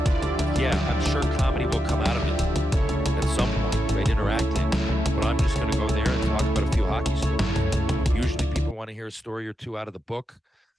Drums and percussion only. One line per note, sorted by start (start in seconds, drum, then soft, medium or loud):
0.06 kick loud
0.06 closed hi-hat medium
0.22 closed hi-hat soft
0.39 closed hi-hat medium
0.56 closed hi-hat soft
0.72 snare loud
0.72 closed hi-hat medium
1.06 closed hi-hat medium
1.22 closed hi-hat soft
1.39 kick loud
1.39 closed hi-hat medium
1.72 closed hi-hat medium
1.89 closed hi-hat soft
2.06 snare loud
2.06 closed hi-hat medium
2.39 closed hi-hat medium
2.56 closed hi-hat soft
2.72 kick loud
2.72 closed hi-hat medium
2.89 closed hi-hat soft
3.06 closed hi-hat medium
3.22 closed hi-hat soft
3.39 snare loud
3.39 closed hi-hat medium
3.72 closed hi-hat medium
3.89 closed hi-hat soft
4.06 kick loud
4.06 closed hi-hat medium
4.39 closed hi-hat medium
4.56 closed hi-hat medium
4.72 snare loud
4.72 closed hi-hat medium
5.06 closed hi-hat medium
5.22 closed hi-hat soft
5.39 kick loud
5.39 closed hi-hat medium
5.56 closed hi-hat soft
5.72 closed hi-hat medium
5.89 closed hi-hat medium
6.06 snare loud
6.06 closed hi-hat medium
6.22 closed hi-hat soft
6.39 closed hi-hat medium
6.56 closed hi-hat medium
6.72 kick loud
6.72 closed hi-hat medium
7.06 closed hi-hat medium
7.22 closed hi-hat medium
7.39 snare loud
7.39 closed hi-hat medium
7.39 high tom medium
7.56 closed hi-hat soft
7.56 high tom medium
7.72 closed hi-hat medium
7.89 closed hi-hat medium
7.89 mid tom medium
8.06 kick medium
8.06 closed hi-hat medium
8.06 mid tom soft
8.22 closed hi-hat soft
8.39 closed hi-hat medium
8.56 closed hi-hat medium